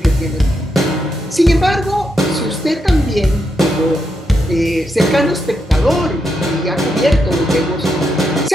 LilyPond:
\new DrumStaff \with { instrumentName = "Drums" } \drummode { \time 4/4 \tempo 4 = 85 <hho bd>8 <hho bd>8 <hho sn>8 hho8 <hho bd>8 hho8 <hho sn>8 hho8 | <hho bd>8 <hho bd>8 <hho sn>8 hho8 <hho bd>8 hho8 <hho sn>8 hho8 | <bd sn>16 sn8 sn16 sn8 sn16 sn16 bd16 sn16 sn8 sn16 sn16 sn16 sn16 | }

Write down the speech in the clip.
que tiene el mundo. Sin embargo, si usted también como eh, cercano espectador y ha cubierto los juegos, se